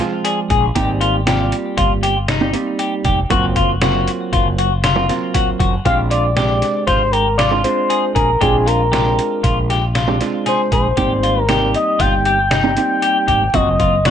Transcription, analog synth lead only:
5.86 5.97 F5 loud
6.11 6.35 D5 medium
6.36 6.84 D5 medium
6.87 7.13 C5 medium
7.12 7.37 A#4 medium
7.38 7.50 D5 medium
7.64 8.12 C5 medium
8.15 8.43 A#4 medium
8.41 8.68 G#4 medium
8.67 9.70 A#4 medium
10.48 10.71 C5 medium
10.73 11.42 C5 medium
11.42 11.71 A#4 medium
11.75 12.02 D#5 medium
12.00 12.25 G5 loud
12.26 12.50 G5 loud
12.51 13.56 G5 loud
13.54 14.07 D#5 medium
14.06 14.10 D5 medium

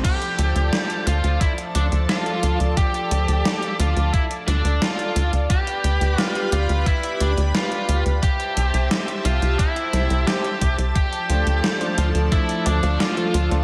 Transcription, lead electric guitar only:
0.05 1.07 G4 loud
1.07 1.41 F4 medium
1.41 1.50 E4 medium
1.75 1.85 D4 medium
2.10 2.57 F4 medium
2.77 3.76 G4 loud
3.80 4.13 F4 medium
4.14 4.23 E4 medium
4.48 4.83 D4 medium
4.82 5.30 F4 medium
5.51 6.20 G4 loud
6.20 6.49 F4 loud
6.53 6.87 F4 medium
6.87 7.18 E4 medium
7.21 7.30 D4 medium
7.55 8.02 F4 medium
8.23 8.87 G4 medium
9.25 9.57 F4 medium
9.59 10.27 E4 medium
10.27 10.75 G4 medium
10.96 12.01 G4 medium
11.98 12.07 F4 medium
12.32 12.66 E4 medium
12.66 12.98 D4 medium
13.00 13.48 F4 medium

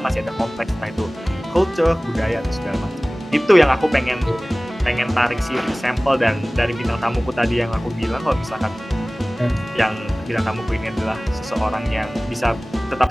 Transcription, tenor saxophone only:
0.00 0.29 C5 loud
0.27 0.55 A4 loud
1.15 1.27 A3 loud
1.26 1.42 C4 loud
1.43 1.55 E4 loud
1.55 1.87 G4 loud
1.85 2.02 E4 loud
2.04 2.15 G4 loud
2.17 2.33 E4 loud
2.33 3.18 B3 loud
3.32 3.64 D5 loud
3.62 3.81 C#5 loud
3.80 3.91 B4 loud
3.92 4.08 A4 loud
4.09 4.25 F#4 loud
4.23 4.39 E4 loud
4.41 4.54 C#4 loud
4.52 4.72 B3 loud
4.70 4.82 A3 loud
4.81 5.00 F#3 loud
4.99 5.12 E3 loud
5.11 5.30 D#3 loud
5.28 5.40 D3 loud
5.38 5.67 E3 loud
6.56 6.72 F#4 medium
6.75 6.85 B4 loud
6.86 7.02 A4 medium
7.03 7.14 A4 loud
8.03 8.20 A4 loud
8.19 8.33 F#4 medium
8.32 8.48 E4 medium
8.47 8.61 F#4 medium
8.59 8.77 E4 medium
8.78 8.92 C#4 medium
8.90 9.09 B3 loud
9.07 9.18 C#4 medium
9.19 9.38 B3 loud
9.37 10.23 C#4 loud
10.37 10.54 A4 loud
10.56 10.70 F#4 loud
10.68 10.85 E4 medium
10.85 11.00 F#4 loud
10.98 11.17 E4 loud
11.15 11.29 C#4 loud
11.27 11.47 B3 medium
11.46 11.59 C#4 loud
11.57 11.75 B3 loud
11.74 12.43 D4 loud
12.74 13.07 G4 loud

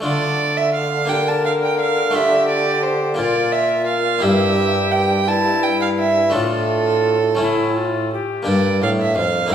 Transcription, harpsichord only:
0.01 1.05 A3 soft
0.01 1.06 D4 soft
0.01 1.07 F4 soft
0.05 3.15 D3 soft
1.05 2.09 A#3 soft
1.05 2.10 D4 soft
1.05 2.11 G4 soft
2.11 3.13 A3 soft
2.11 3.14 D4 soft
2.11 3.15 F4 soft
3.14 4.17 A#3 soft
3.14 4.18 F4 soft
3.19 4.19 A#2 soft
4.19 6.28 A#3 soft
4.19 6.29 E4 soft
4.19 6.29 G4 soft
4.23 6.30 G2 soft
6.30 7.34 A3 soft
6.30 7.36 D4 soft
6.30 7.37 F4 soft
6.34 7.37 A2 soft
7.35 8.41 A3 soft
7.35 8.42 C#4 soft
7.35 8.43 E4 soft
7.40 8.11 A2 soft
8.43 9.45 A#3 soft
8.43 9.48 D4 soft
8.43 9.49 G4 soft
8.47 8.79 G2 soft
8.82 9.14 A2 soft
9.16 9.48 F2 soft
9.47 9.55 G2 soft
9.47 9.55 A#3 soft
9.47 9.55 E4 soft
9.47 9.55 A#4 soft

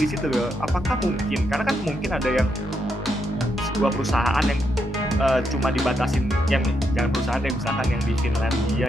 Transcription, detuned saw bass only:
0.00 0.50 G#1 loud
0.51 0.67 G#1 medium
0.85 1.18 A1 loud
2.04 2.37 D#1 loud
2.39 3.22 G#1 loud
3.24 3.39 G#1 medium
3.58 3.91 A1 medium
3.92 4.25 G#1 loud
5.11 5.95 C#2 loud
5.96 6.12 C#2 medium
6.31 6.63 D#2 medium
7.50 7.83 G#1 loud
7.84 8.68 C#2 loud
8.69 8.85 C#2 medium

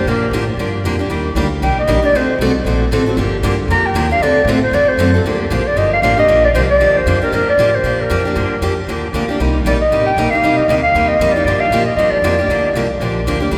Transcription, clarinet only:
0.08 0.33 A#4 medium
1.63 1.76 G5 loud
1.79 2.02 D#5 medium
2.05 2.18 D5 medium
2.16 2.41 C5 medium
3.71 3.88 A#5 loud
3.86 4.11 G5 medium
4.12 4.24 F5 loud
4.23 4.48 D5 medium
4.63 4.76 C5 medium
4.75 4.90 D5 loud
4.89 5.20 C5 loud
5.51 5.69 C5 medium
5.67 5.79 D5 medium
5.78 5.92 D#5 loud
5.93 6.02 F5 loud
6.03 6.17 F5 loud
6.19 6.43 D#5 loud
6.45 6.50 D5 medium
6.55 6.62 C5 medium
6.71 6.99 D5 loud
6.97 7.22 C5 medium
7.23 7.33 A#4 medium
7.34 7.47 A#4 loud
7.49 7.77 D5 loud
7.75 8.03 C5 medium
8.01 8.78 A#4 medium
9.67 9.73 D5 medium
9.81 10.05 D#5 medium
10.06 10.32 G5 loud
10.31 10.58 F5 loud
10.57 10.68 D#5 medium
10.68 10.75 D#5 medium
10.83 11.10 F5 loud
11.08 11.34 D#5 medium
11.33 11.44 D5 medium
11.45 11.62 D5 loud
11.60 11.85 F5 loud
11.85 11.95 D#5 medium
11.96 12.12 D#5 loud
12.10 12.89 D5 medium

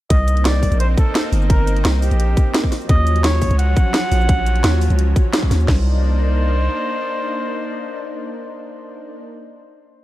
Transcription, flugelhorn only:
0.10 0.46 D#5 loud
0.45 0.79 D5 loud
0.80 0.88 C5 loud
0.97 1.30 A4 loud
1.50 1.82 A#4 loud
2.02 2.68 G4 loud
2.89 3.25 D#5 loud
3.24 3.58 C#5 loud
3.59 5.29 F#5 loud
5.68 9.23 C5 loud

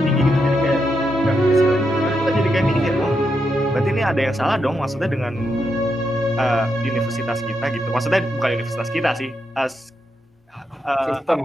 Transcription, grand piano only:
0.00 0.24 F3 soft
0.00 0.23 A#3 soft
0.00 0.23 C#4 soft
0.00 0.24 C#5 soft
0.20 2.57 C#2 medium
0.46 0.87 C#5 soft
0.72 1.14 C#4 soft
0.98 1.41 C#5 soft
1.24 1.67 G#2 soft
1.52 1.95 C#5 soft
1.79 2.23 G#3 soft
2.07 2.50 C#5 soft
2.35 2.78 G#2 soft
2.62 5.33 C#2 soft
2.89 3.35 C#5 soft
3.18 3.65 C#4 soft
3.48 3.96 C#5 soft
3.78 4.27 G#2 soft
4.08 4.58 C#5 soft
4.40 4.91 G#3 soft
4.71 5.24 C#5 soft
5.04 5.37 G#2 soft
5.37 9.50 A#1 soft
5.44 9.56 A#2 soft
5.51 9.64 A#3 soft
5.58 9.70 C#4 soft
5.65 9.77 C#5 soft

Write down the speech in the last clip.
tinggi gitu. Jadi kayak grafiknya silang gitu. Kan itu kan jadi kayak mikir ya, wah, hmm. berarti ini ada yang salah dong maksudnya dengan uh, universitas kita gitu. Maksudnya bukan universitas kita sih, uh, uh, sistem